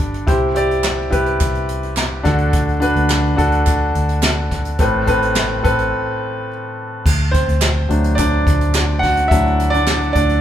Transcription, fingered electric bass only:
Already playing: G1
0.27 C2
1.13 C2
1.41 C2
2.25 D2
2.96 D2
3.38 D2
3.95 D2
4.79 A1
5.65 A1
7.06 D2
7.47 D2
7.90 D2
8.47 D2
9.31 D2
10.16 D2

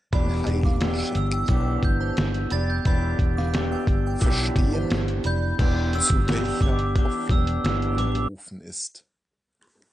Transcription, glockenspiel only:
1.17 E6
1.85 G6
2.52 A6
2.70 G6
5.27 G6
5.95 E6
6.62 D6
6.97 D6
7.31 E6
7.64 E6
7.99 D6

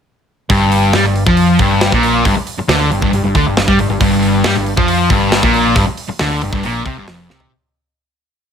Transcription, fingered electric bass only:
0.50 G1
0.94 G2
1.04 G1
1.26 F2
1.59 G1
1.92 A#1
2.25 G1
2.36 muted fingered electric bass stroke
2.58 muted fingered electric bass stroke
2.68 D2
2.91 G1
3.02 G1
3.13 G1
3.24 G1
3.35 D2
3.47 G1
3.57 G1
3.67 G2
3.78 G1
3.89 G1
4.01 G1
4.44 G2
4.56 G1
4.77 F2
5.10 G1
5.43 A#1
5.76 G1
6.09 muted fingered electric bass stroke
6.20 D2
6.43 G1
6.53 G1
6.65 A#1
6.86 C2
6.97 G1
7.08 F1
7.31 C2

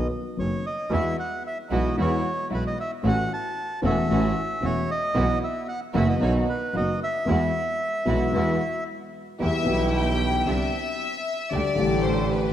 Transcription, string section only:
0.91 G#3 E4 F#4
1.70 G#3 E4 F#4
1.97 G#3 E4 F#4
2.50 G#3 E4 F#4
3.03 A3 C#4 F#4
3.83 A3 C#4 F#4
4.10 A3 C#4 F#4
4.62 A3 C#4 F#4
5.14 B3 E4 F#4
5.94 B3 E4 F#4
6.20 B3 D#4 F#4
6.74 B3 D#4 F#4
7.28 G#3 E4 F#4
8.07 G#3 E4 F#4
8.33 G#3 E4 F#4
9.39 B3 E4 G4
9.66 B3 E4 G4
10.46 C4 D4 G4
11.53 A3 D4 G4
11.78 A3 D4 G4

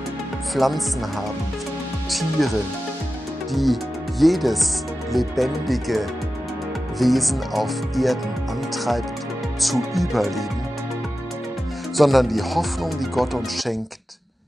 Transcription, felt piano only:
Already playing: C#4 G#4 C#5
0.06 C#4
0.19 C#4
0.32 C#4
0.46 C#5
0.59 C#4
0.73 G#4
0.87 C#4
1.00 C#4
1.13 C#4
1.26 C#5
1.40 C#4
1.54 G#4
1.67 C#4
1.80 C#4
1.93 C#4
2.07 C#5
2.20 G#4
2.33 G#4
2.47 G#5
2.60 C#4
2.74 F5
2.87 C#4
3.01 D#4
3.14 D#4
3.28 D#4
3.41 A#4
3.54 D#4
3.68 F#4
3.81 D#4
3.94 D#4
4.08 D#4
4.22 A#4
4.35 D#4
4.48 F#4
4.62 D#4
4.75 D#4
4.89 D#4
5.02 A#4
5.15 D#4
5.28 F#4
5.42 D#4
5.55 D#4
5.69 D#4
5.82 A#4
5.95 D#4
6.09 F#4
6.22 D#4
6.35 D#4
6.49 D#4
6.62 A#4
6.88 F#4
7.02 D#4
7.16 D#4
7.29 C#4
7.43 C#5
7.56 C#4
7.69 A#4
7.83 C#4
7.96 C#4
8.10 C#4
8.23 C#5
8.37 C#4
8.50 A#4
8.63 C#4
8.76 C#4
8.90 C#4
9.03 C#5
9.17 C#4
9.31 A#4
9.44 C#4
9.57 C#4
9.71 C#4
9.84 C#5
9.97 C#4
10.10 A#4
10.24 C#4
10.37 C#4
10.51 C#4
10.64 C#5
10.77 C#4
10.91 F4
11.04 C#6
11.18 F4
11.31 C#5
11.45 C#5
11.58 C4
11.71 C4
11.85 C4
11.98 G#4
12.12 C4
12.25 F4
12.38 C4
12.52 C4
12.65 C4
12.78 G#4
12.92 C4
13.05 F4
13.19 C4
13.32 C4
13.46 C4

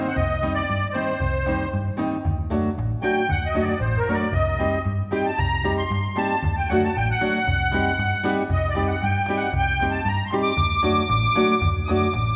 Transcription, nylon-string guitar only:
0.42 D#3 G3 C4 D#4
0.94 D#3 G3 C4 D#4
1.46 D#3 G3 C4 D#4
1.97 D#3 G3 C4 D#4
2.50 F#3 A3 D4 F#4
3.02 F#3 A3 D4 F#4
3.54 F#3 A3 D4 F#4
4.09 F#3 A3 D4 F#4
4.59 G3 C4 D#4 G4
5.11 G3 C4 D#4 G4
5.64 G3 C4 D#4 G4
6.16 G3 C4 D#4 G4
6.70 F#3 A3 D4 F#4
7.21 F#3 A3 D4 F#4
7.72 G3 C4 D#4 G4
8.24 G3 C4 D#4 G4
8.75 G3 C4 D#4 G4
9.28 G3 C4 D#4 G4
9.81 G3 C4 D#4 G4
10.32 G3 C4 D#4 G4
10.83 F#3 A3 D4 F#4
11.35 F#3 A3 D4 F#4
11.89 F#3 A3 D4 F#4

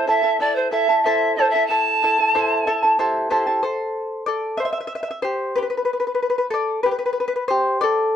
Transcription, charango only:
0.07 E4 A4 E5 A5
0.23 E4 A4 A5
0.40 E4 A4 E5 A5
0.71 E4 A4 E5 A5
0.89 E4 A4 A5
1.06 E4 A4 C5 E5 A5
1.38 E4 A4 E5 A5
1.54 E4 A4 A5
1.70 E4 A4 E5 A5
2.03 E4 A4 E5 A5
2.19 E4 A4 A5
2.35 E4 A4 C5 E5 A5
2.67 E4 A4 E5 A5
2.83 E4 A4 A5
2.99 E4 G4 A4 C5 E5 A5
3.30 E4 G4 A4 C5 E5 A5
3.47 E4 A4 A5
3.63 A4 C5
4.26 A4 D5
4.57 C5 E5
4.65 E5
4.73 E5
4.81 E5
4.87 E5
4.95 E5
5.03 E5
5.11 E5
5.22 G4 C5
5.56 G4 B4
5.62 B4
5.70 B4
5.77 B4
5.85 B4
5.93 B4
6.00 B4
6.07 B4
6.15 B4
6.22 B4
6.30 B4
6.38 B4
6.50 A4 D5
6.83 G4 B4
6.91 B4
6.99 B4
7.06 B4
7.13 B4
7.20 B4
7.28 B4
7.36 B4
7.48 G4 C5
7.81 A4 D5

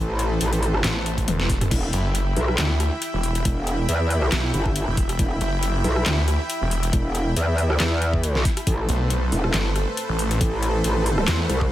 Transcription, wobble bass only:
Already playing: A1
0.41 A1
1.71 E1
2.36 B1
3.45 E1
3.89 E2
4.54 G1
5.19 E1
5.84 B1
6.93 E1
7.36 E2
7.80 E2
8.67 A1
9.32 E1
10.41 A1
10.84 A1
11.50 C2

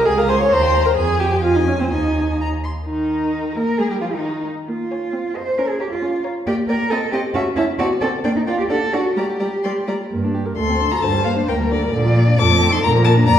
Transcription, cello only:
0.07 C#2
0.52 D#2
0.97 F2
1.91 D#2
2.87 D#4
3.56 A#4
3.78 G#4
3.91 G4
4.01 F4
4.13 D#4
4.69 F4
5.36 C5
5.58 A#4
5.69 G#4
5.80 G4
5.91 F4
6.46 G4
6.68 A#4
6.90 A4
7.12 G4
7.34 F#4
7.56 E4
7.79 F#4
8.01 A4
8.24 D4
8.36 D#4
8.47 F4
8.59 G4
8.70 A4
8.93 F#4
9.16 G4
10.11 G2
10.57 D2
11.02 G2
11.48 D2
11.93 A#2
12.39 F2
12.83 A#2
13.28 F2

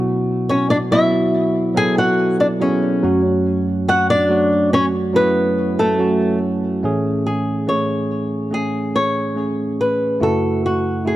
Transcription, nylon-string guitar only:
0.49 C#4 C#5
0.70 D4 D5
0.92 E4 E5
1.77 G#4 G#5
1.98 F#4 F#5
2.40 D4 D5
2.61 C#4 C#5
3.88 F#4 F#5
4.10 D4 D5
4.73 C#4 C#5
5.16 B3 B4
5.79 A3 A4
7.26 G#4
7.69 C#5
8.54 G#4
8.96 C#5
9.81 B4
10.23 A4
10.66 F#4
11.07 G#4

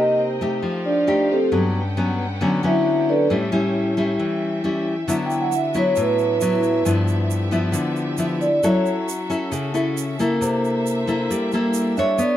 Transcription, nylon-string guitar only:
Already playing: C3 A#3 D#4 G4
0.41 A3 D#4 G4
0.63 F3
1.07 A3 D#4 G4
1.52 G2 F#3 B3 C#4
1.97 F#3 B3 C#4
2.41 D3 F#3 B3 C#4
2.63 F#3 B3 C#4
3.30 A2 G3 C#4 E4
3.52 G3 C#4 E4
3.97 G3 C#4 E4
4.20 E3
4.64 G3 C#4 E4
5.08 D3 F#3 B3 E4
5.75 F#3 B3 E4
5.97 A2
6.41 F#3 B3 E4
6.85 G2 F3 B3 E4
7.51 F3 B3 E4
7.72 D3
8.18 F3 B3 E4
8.63 F#3 C#4 E4 A4
9.30 C#4 E4 A4
9.52 C#3
9.74 C#4 E4 A4
10.19 A#3 E4 A4
10.41 C3
11.07 A#3 E4 A4
11.30 G3
11.53 A#3 E4 A4
11.98 D4 A4 C#5
12.18 B3

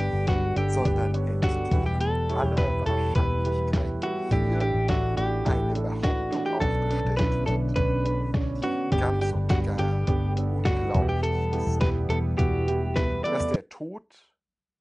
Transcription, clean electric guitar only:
0.00 G4
0.28 F#4
0.57 G4
1.44 F#4
1.86 G4
2.01 A4
2.47 G4
2.58 B4
2.86 A4
3.16 B4
4.03 F#4
4.32 G4
4.61 G4
4.90 F#4
5.17 G4
6.04 F#4
6.46 G4
6.60 A4
7.17 B4
7.46 A4
7.76 B4
8.64 F#4
8.92 G4
9.22 G4
9.50 F#4
9.79 G4
10.65 F#4
11.09 G4
11.23 A4
11.81 B4
12.10 A4
12.38 G4
12.96 B4
13.24 D5

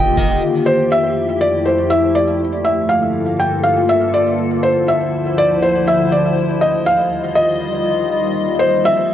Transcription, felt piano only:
Already playing: D#5
0.66 C5
0.92 E5
1.41 D5
1.66 C5
1.90 E5
2.15 D5
2.64 E5
2.89 F5
3.40 G5
3.63 F5
3.89 E5
4.14 D5
4.63 C5
4.88 E5
5.38 D5
5.62 C5
5.87 E5
6.12 D5
6.61 D#5
6.86 F5
7.36 D#5
8.59 C5
8.85 E5

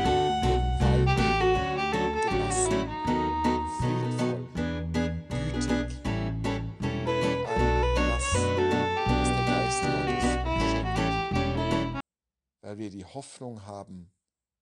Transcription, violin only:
Already playing: F#5
1.06 G4
1.17 G4
1.40 F#4
1.77 G4
1.92 A4
2.15 A4
2.27 G4
2.50 F#4
2.65 E4
2.87 D#4
7.06 B4
7.46 A4
7.83 B4
7.97 C#5
8.20 C#5
8.34 B4
8.58 A4
8.97 G4
10.07 F#4
10.45 E4
10.85 F#4
10.95 G4
11.33 G4
11.56 E4
11.95 C#4

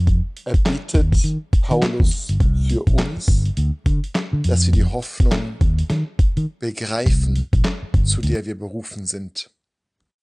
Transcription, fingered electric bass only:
Already playing: F2
0.54 muted fingered electric bass stroke
0.95 D#2
1.24 D#3
1.53 muted fingered electric bass stroke
1.71 D#3
1.82 muted fingered electric bass stroke
2.00 D#2
2.29 G1
2.40 C2
2.87 A#1
3.17 muted fingered electric bass stroke
3.28 G1
3.57 D2
3.86 D3
4.33 D3
4.45 F2
5.20 muted fingered electric bass stroke
5.61 D#2
5.90 D#3
6.19 muted fingered electric bass stroke
6.37 D#3
7.07 C2
7.53 A#1
7.83 muted fingered electric bass stroke
7.94 G1
8.23 D2

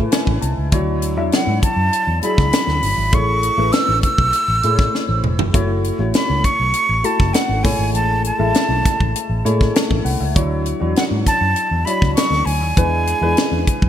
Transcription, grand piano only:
Already playing: G#3 A3 E4 G#4 B4 C#5 E5
0.12 G#5
0.42 A5
0.72 F#3 D4 E4 C#5
1.16 F#3 D4 E4 E5
2.22 F#3 D4 E4 G#4
3.12 A3 E4 G#4 C#5
3.58 A3 E4 G#4 B4
4.64 A3 E4 G#4 C5
4.71 C#5
5.53 A3 E4 F#4 C#5
5.99 A3 E4 F#4 C#5
7.04 A3 E4 F#4 A4
7.64 G#3 A3 E4 C#5
8.39 G#3 A3 E4 E5
9.45 G#3 A3 E4 C#5
9.74 A5
10.05 F#5
10.21 E5
10.35 F#3 D4 E4 C#5
10.80 F#3 D4 E4 C#5
11.86 F#3 D4 E4 C#5
12.77 G#3 D4 E4 B4
13.21 G#3 D4 E4 B4

